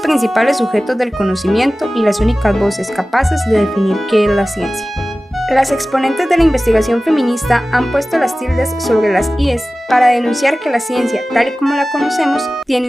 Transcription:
X:1
M:3/4
L:1/16
Q:1/4=172
K:E
V:1 name="Bandoneon"
F8 z4 | d2 c2 B2 A2 G4 | A2 c2 e6 z2 | f2 e2 d2 c2 B2 d2 |
c3/2 f/2 e2 g6 z2 | f2 e2 d2 c/2 B/2 c B2 c2 | A2 B2 c2 B2 A2 c2 | B2 A2 B2 A2 F2 D2 |
E8- E2 z2 | [K:Em] e2 e2 d2 c2 B4 | A4 c4 c3 z | a4 f4 ^d4 |]
V:2 name="Five-string banjo"
z4 [B,DFA]2 z2 [B,DFA]2 z2 | z4 [B,DEG]2 z2 [B,DEG]2 z2 | z4 [B,CEA]2 z2 [B,CEA]2 z2 | z4 [B,DEG]2 z2 [B,DEG]2 z2 |
z4 [A,CEG]2 z2 [A,CEG]2 z2 | z4 [B,CEG]2 z2 [B,CEG]2 z2 | z4 [A,CEG]2 z2 [A,CEG]2 z2 | z4 [B,EFA]2 z2 [B,EFA]2 z2 |
z4 [B,DEG]2 z2 [B,DEG]2 z2 | [K:Em] z4 [B,DEG]2 z2 [B,DEG]2 z2 | z4 [CEFA]2 z2 [CEFA]2 z2 | z4 [B,^DFA]2 z2 [B,DFA]2 z2 |]
V:3 name="Upright bass" clef=bass
z12 | E,,8 z4 | B,,,8 z4 | E,,8 z4 |
A,,,8 F,,2 E,,2 | E,,,8 z4 | A,,,8 z4 | B,,,8 z4 |
E,,8 C,,2 D,,2 | [K:Em] z12 | z12 | z12 |]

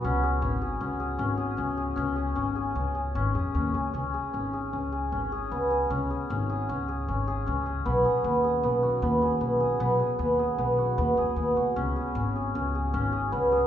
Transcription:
X:1
M:5/4
L:1/8
Q:1/4=154
K:C#dor
V:1 name="Hammered dulcimer"
C G C G C G C G C G | C G C G C G C G C G | C G C G C G C G B, G | C G C G C G C G C G |
B, G B, G B, F B, G B, G | B, G B, G B, F B, G B, F | C G C G C G C G B, G |]
V:2 name="Upright bass" clef=bass
C,,2 G,,,2 C,,2 G,,,2 C,,2 | C,,2 G,,,2 C,,2 G,,, ^E,, D,, C,, | C,, z G,,,2 C,,2 G,,,2 C,,2 | C,, z G,,,2 C,,2 G,,,2 C,,2 |
B,,, z D,,2 B,,,2 D,,2 B,,,2 | B,,, z D,,2 B,,,2 D,, ^E,, D,, C,, | C,, z G,,,2 C,,2 G,,,2 C,,2 |]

